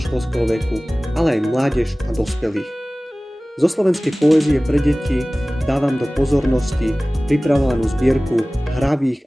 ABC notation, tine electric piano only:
X:1
M:4/4
L:1/16
Q:"Swing 16ths" 1/4=108
K:B
V:1 name="Tine electric piano"
[D,A,B,F]2 z [D,A,B,F]3 [D,A,B,F]2 z2 [D,A,B,F]2 z2 [D,G,B,F]2 | z16 | [D,A,B,F]2 z [D,F,B,F]3 [D,A,B,F]2 z2 [D,A,B,F]2 z2 [D,G,B,F]2 | [D,G,B,F]2 z [D,G,B,F]3 [D,G,B,F]2 [E,A,CF]2 [E,A,CF]2 z2 [E,A,CF]2 |]